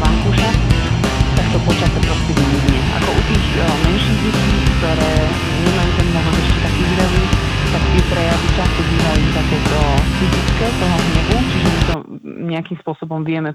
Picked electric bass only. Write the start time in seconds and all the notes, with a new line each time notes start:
0.05 A1
0.23 A1
0.40 G2
0.54 A1
0.71 E2
0.89 A1
1.04 C2
1.37 A1
1.54 A1
1.70 G2
1.86 A1
2.03 E2
2.18 A1
2.36 C2
2.69 D1
2.86 D1
3.01 D1
3.18 D1
3.34 D1
3.52 C2
3.66 B1
3.85 C2
4.00 C2
4.17 A1
4.33 C2
4.50 C2
4.66 C2
4.84 C2
5.01 E1
5.16 F1
5.33 F1
5.50 F1
5.65 F1
5.83 F1
5.99 F1
6.17 D1
6.34 C2
6.50 G1
6.66 G1
6.83 E2
7.00 G1
7.16 G1
7.32 G1
7.49 G1
7.65 C#2
7.99 D1
8.17 D1
8.32 D1
8.49 D1
8.65 D1
8.84 C2
8.99 A1
9.15 C2
9.32 C2
9.49 A1
9.65 C2
9.81 C2
9.98 C2
10.15 C2
10.32 C2
10.49 F1
10.63 F1
10.81 F1
10.98 F1
11.15 F1
11.31 F1
11.48 D1
11.66 A1
11.81 G1